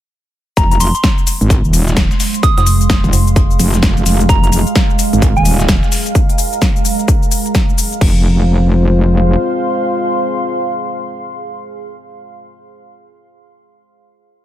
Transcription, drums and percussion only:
0.57 kick, closed hi-hat, shaker
0.71 closed hi-hat, shaker
0.80 closed hi-hat, open hi-hat, shaker
0.95 closed hi-hat, shaker
1.04 kick, snare, closed hi-hat, shaker
1.18 shaker
1.27 closed hi-hat, open hi-hat, shaker
1.41 closed hi-hat, shaker
1.50 kick, closed hi-hat, shaker
1.65 shaker
1.73 closed hi-hat, open hi-hat, shaker
1.88 snare, closed hi-hat, shaker
1.97 kick, snare, closed hi-hat, shaker
2.11 snare, shaker
2.20 snare, open hi-hat, shaker
2.34 closed hi-hat, shaker
2.43 kick, closed hi-hat, shaker
2.58 snare, closed hi-hat, shaker
2.66 closed hi-hat, open hi-hat, shaker
2.81 closed hi-hat, shaker
2.90 kick, snare, closed hi-hat, shaker
3.04 closed hi-hat, shaker
3.13 closed hi-hat, open hi-hat, shaker
3.27 closed hi-hat, shaker
3.36 kick, closed hi-hat, shaker
3.51 shaker
3.59 closed hi-hat, open hi-hat, shaker
3.74 snare, closed hi-hat, shaker
3.83 kick, snare, closed hi-hat, shaker
3.97 closed hi-hat, shaker
4.06 snare, closed hi-hat, open hi-hat, shaker
4.20 closed hi-hat, shaker
4.29 kick, closed hi-hat, shaker
4.44 closed hi-hat, shaker
4.52 closed hi-hat, open hi-hat, shaker
4.67 closed hi-hat, shaker
4.76 kick, snare, closed hi-hat, shaker
4.90 shaker
4.99 closed hi-hat, open hi-hat, shaker
5.13 closed hi-hat, shaker
5.22 kick, closed hi-hat, shaker
5.36 shaker
5.45 closed hi-hat, open hi-hat, shaker
5.60 snare, closed hi-hat, shaker
5.69 kick, snare, closed hi-hat, shaker
5.83 snare, shaker
5.92 snare, open hi-hat, shaker
6.06 closed hi-hat, shaker
6.15 kick, closed hi-hat, shaker
6.29 closed hi-hat, shaker
6.38 open hi-hat, shaker
6.53 closed hi-hat, shaker
6.62 kick, snare, shaker
6.76 shaker
6.85 open hi-hat, shaker
6.99 closed hi-hat, shaker
7.08 kick, closed hi-hat, shaker
7.23 shaker
7.31 open hi-hat, shaker
7.46 closed hi-hat, shaker
7.55 kick, snare, closed hi-hat, shaker
7.69 shaker
7.78 open hi-hat, shaker
7.92 closed hi-hat, shaker
8.01 kick, crash

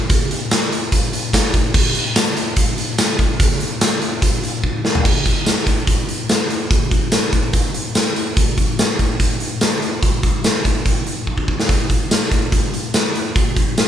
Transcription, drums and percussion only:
0.10 kick, closed hi-hat
0.31 closed hi-hat
0.51 snare, closed hi-hat, tambourine
0.72 closed hi-hat
0.92 kick, closed hi-hat
1.13 closed hi-hat
1.33 kick, snare, closed hi-hat, tambourine
1.54 kick, closed hi-hat
1.74 kick, crash
1.95 closed hi-hat
2.16 snare, closed hi-hat, tambourine
2.37 closed hi-hat
2.56 kick, closed hi-hat
2.78 closed hi-hat
2.98 snare, closed hi-hat, tambourine
3.19 kick, closed hi-hat
3.40 kick, closed hi-hat
3.51 snare
3.60 closed hi-hat
3.81 snare, closed hi-hat, tambourine
4.02 closed hi-hat
4.22 kick, closed hi-hat
4.43 closed hi-hat
4.64 kick
4.85 snare
4.95 floor tom
5.05 kick, crash
5.26 kick, closed hi-hat
5.46 snare, closed hi-hat, tambourine
5.67 kick, closed hi-hat
5.87 kick, closed hi-hat
6.09 closed hi-hat
6.29 snare, closed hi-hat, tambourine
6.50 closed hi-hat
6.71 kick, closed hi-hat
6.91 kick, closed hi-hat
7.12 snare, closed hi-hat, tambourine
7.33 kick, closed hi-hat
7.53 kick, closed hi-hat
7.74 closed hi-hat
7.95 snare, closed hi-hat, tambourine
8.16 closed hi-hat
8.37 kick, closed hi-hat
8.58 kick, closed hi-hat
8.79 snare, closed hi-hat, tambourine
8.99 kick, closed hi-hat
9.20 kick, closed hi-hat
9.40 closed hi-hat
9.61 snare, closed hi-hat, tambourine
9.82 closed hi-hat
10.03 kick, closed hi-hat
10.23 kick, closed hi-hat
10.44 snare, closed hi-hat, tambourine
10.65 kick, closed hi-hat
10.86 kick, closed hi-hat
11.07 closed hi-hat
11.27 kick
11.38 kick
11.48 kick
11.60 snare
11.69 kick, closed hi-hat
11.90 kick, closed hi-hat
12.11 snare, closed hi-hat, tambourine
12.32 kick, closed hi-hat
12.52 kick, closed hi-hat
12.74 closed hi-hat
12.94 snare, closed hi-hat, tambourine
13.15 closed hi-hat
13.36 kick, closed hi-hat
13.57 kick, closed hi-hat
13.78 snare, closed hi-hat, tambourine

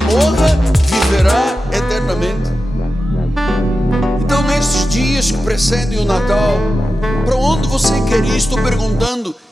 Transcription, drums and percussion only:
0.10 closed hi-hat, cabasa
0.21 closed hi-hat, cabasa
0.38 cabasa
0.47 kick, closed hi-hat, cabasa
0.66 cabasa
0.75 kick, closed hi-hat, cabasa
0.80 closed hi-hat
0.84 closed hi-hat
0.88 closed hi-hat
0.93 closed hi-hat, cabasa
0.95 closed hi-hat
0.97 closed hi-hat
1.00 clap, closed hi-hat, cabasa
1.03 closed hi-hat
1.19 kick, cabasa
1.29 closed hi-hat, cabasa
1.47 cabasa

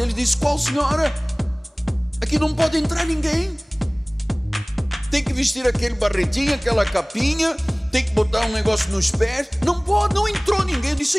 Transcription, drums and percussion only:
0.20 cabasa
0.32 closed hi-hat, cabasa
0.42 kick, closed hi-hat, cabasa
0.67 clap, cabasa
0.80 closed hi-hat, cabasa
0.91 kick, closed hi-hat, cabasa
1.05 clap
1.16 cabasa
1.29 closed hi-hat, cabasa
1.39 kick, closed hi-hat, cabasa
1.65 cabasa
1.78 closed hi-hat, cabasa
1.88 kick, closed hi-hat, cabasa
2.13 cabasa
2.26 closed hi-hat, cabasa
2.36 kick, closed hi-hat, cabasa
2.60 kick, clap, cabasa
2.75 closed hi-hat, cabasa
2.84 kick, closed hi-hat, cabasa
2.99 clap
3.10 cabasa
3.23 closed hi-hat, cabasa
3.33 kick, closed hi-hat, cabasa
3.58 cabasa
3.71 closed hi-hat, cabasa
3.81 kick, closed hi-hat, cabasa
4.07 cabasa
4.20 closed hi-hat, cabasa
4.30 kick, closed hi-hat, cabasa
4.54 clap, cabasa
4.68 closed hi-hat, cabasa
4.78 kick, closed hi-hat, cabasa
4.92 clap
5.03 cabasa
5.16 closed hi-hat, cabasa
5.26 kick, closed hi-hat, cabasa
5.52 cabasa
5.65 closed hi-hat, cabasa
5.75 kick, closed hi-hat, cabasa
6.00 cabasa
6.13 closed hi-hat, cabasa
6.23 kick, closed hi-hat, cabasa
6.47 kick, clap, cabasa
6.62 closed hi-hat, cabasa
6.72 kick, closed hi-hat, cabasa
6.86 clap
6.97 cabasa
7.10 closed hi-hat, cabasa
7.20 kick, closed hi-hat, cabasa
7.45 cabasa
7.59 closed hi-hat, cabasa
7.68 kick, closed hi-hat, cabasa
7.94 cabasa
8.07 closed hi-hat, cabasa
8.17 kick, closed hi-hat, cabasa
8.42 clap, cabasa
8.55 closed hi-hat, cabasa
8.65 kick, closed hi-hat, cabasa
8.80 clap
8.91 cabasa
9.04 closed hi-hat, cabasa
9.14 kick, closed hi-hat, cabasa
9.39 cabasa
9.53 closed hi-hat, cabasa
9.62 kick, closed hi-hat, cabasa
9.88 cabasa
10.01 closed hi-hat, cabasa
10.11 kick, closed hi-hat, cabasa
10.35 kick, clap, cabasa
10.48 closed hi-hat, cabasa
10.59 kick, closed hi-hat, cabasa
10.73 clap
10.84 cabasa

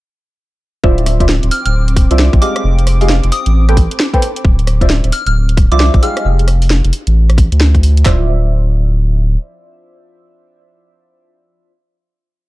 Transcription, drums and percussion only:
0.84 kick
0.98 closed hi-hat
1.06 cross-stick, open hi-hat
1.20 kick, closed hi-hat
1.29 snare
1.43 closed hi-hat
1.51 open hi-hat
1.66 closed hi-hat
1.88 closed hi-hat
1.96 kick, cross-stick, open hi-hat
2.11 closed hi-hat
2.19 snare
2.33 kick, closed hi-hat
2.42 open hi-hat
2.56 cross-stick, closed hi-hat
2.79 closed hi-hat
2.87 cross-stick, open hi-hat
3.01 open hi-hat
3.09 snare
3.24 closed hi-hat
3.32 open hi-hat
3.46 closed hi-hat
3.69 cross-stick, closed hi-hat
3.77 kick, open hi-hat
3.91 closed hi-hat
4.00 snare
4.14 kick, closed hi-hat
4.22 open hi-hat
4.36 closed hi-hat
4.45 kick
4.59 closed hi-hat
4.67 cross-stick, open hi-hat
4.81 kick, closed hi-hat
4.90 snare
5.04 closed hi-hat
5.12 open hi-hat
5.27 closed hi-hat
5.49 closed hi-hat
5.57 kick, cross-stick, open hi-hat
5.72 closed hi-hat
5.80 snare
5.94 kick, closed hi-hat
6.03 open hi-hat
6.17 cross-stick, closed hi-hat
6.39 closed hi-hat
6.48 cross-stick, open hi-hat
6.62 open hi-hat
6.70 snare
6.85 closed hi-hat
6.93 open hi-hat
7.07 closed hi-hat
7.30 cross-stick, closed hi-hat
7.38 kick, open hi-hat
7.52 closed hi-hat
7.61 snare
7.75 kick, closed hi-hat
7.83 open hi-hat
7.97 closed hi-hat
8.06 kick, clap

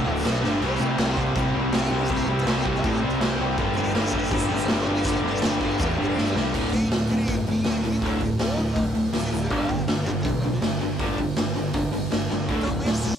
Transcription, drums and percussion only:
0.25 snare, crash
0.44 snare
0.62 crash
0.98 snare, crash
1.17 kick
1.36 kick, crash
1.72 snare, crash
2.10 kick, crash
2.47 snare, crash
2.65 kick
2.84 kick, crash
3.21 snare, crash
3.58 kick, crash
3.95 snare, crash
4.13 kick
4.31 kick, crash
4.68 snare, crash
5.05 kick, crash
5.42 snare, crash
5.61 kick
5.79 kick, crash
6.18 snare
6.36 snare
6.54 kick, crash
6.73 kick, open hi-hat
6.91 snare, open hi-hat
7.09 open hi-hat
7.28 kick, open hi-hat
7.47 open hi-hat
7.64 snare, open hi-hat
7.84 open hi-hat
8.02 kick, open hi-hat
8.21 kick, open hi-hat
8.39 snare, open hi-hat
8.58 open hi-hat
8.76 kick, open hi-hat
8.95 open hi-hat
9.13 snare, open hi-hat
9.32 open hi-hat
9.51 kick, open hi-hat
9.69 kick, open hi-hat
9.88 snare, open hi-hat
10.06 open hi-hat
10.25 kick, open hi-hat
10.43 open hi-hat
10.62 snare, open hi-hat
10.81 open hi-hat
10.99 kick, open hi-hat
11.18 kick, open hi-hat
11.36 snare, open hi-hat
11.56 open hi-hat
11.74 kick, open hi-hat
11.93 open hi-hat
12.12 snare, open hi-hat
12.30 snare
12.49 kick, open hi-hat
12.67 kick, open hi-hat
12.86 snare, open hi-hat
13.04 open hi-hat

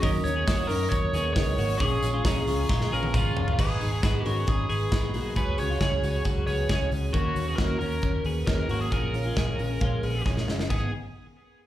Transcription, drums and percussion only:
0.03 kick, hi-hat pedal, open hi-hat, tambourine
0.25 hi-hat pedal, open hi-hat, tambourine
0.48 kick, snare, hi-hat pedal, open hi-hat, tambourine
0.69 hi-hat pedal, open hi-hat, tambourine
0.91 kick, hi-hat pedal, open hi-hat, tambourine
1.14 hi-hat pedal, open hi-hat, tambourine
1.36 kick, snare, hi-hat pedal, open hi-hat, tambourine
1.58 hi-hat pedal, open hi-hat
1.80 kick, hi-hat pedal, open hi-hat, tambourine
2.02 hi-hat pedal, open hi-hat, tambourine
2.25 kick, snare, hi-hat pedal, open hi-hat, tambourine
2.47 hi-hat pedal, open hi-hat, tambourine
2.69 kick, snare, tambourine
2.81 snare
2.94 tambourine
3.03 high tom
3.14 kick, mid tom, tambourine
3.37 floor tom
3.48 floor tom
3.59 kick, crash, tambourine
3.81 open hi-hat, tambourine
4.03 kick, snare, closed hi-hat, tambourine
4.25 open hi-hat, tambourine
4.47 kick, closed hi-hat, tambourine
4.70 open hi-hat, tambourine
4.92 kick, snare, closed hi-hat, tambourine
5.14 open hi-hat
5.36 kick, closed hi-hat, tambourine
5.58 open hi-hat, tambourine
5.81 kick, snare, closed hi-hat, tambourine
6.03 open hi-hat, tambourine
6.25 kick, closed hi-hat, tambourine
6.47 open hi-hat, tambourine
6.69 kick, snare, closed hi-hat, tambourine
6.92 open hi-hat, tambourine
7.14 kick, closed hi-hat
7.36 open hi-hat
7.58 kick, snare, closed hi-hat
7.81 open hi-hat
8.02 kick, closed hi-hat
8.24 open hi-hat
8.47 kick, snare, closed hi-hat
8.69 open hi-hat
8.92 kick, closed hi-hat
9.14 open hi-hat
9.37 kick, snare, closed hi-hat
9.59 open hi-hat
9.81 kick, closed hi-hat
10.03 open hi-hat
10.26 kick, snare
10.37 snare
10.48 snare
10.59 snare
10.70 kick, crash

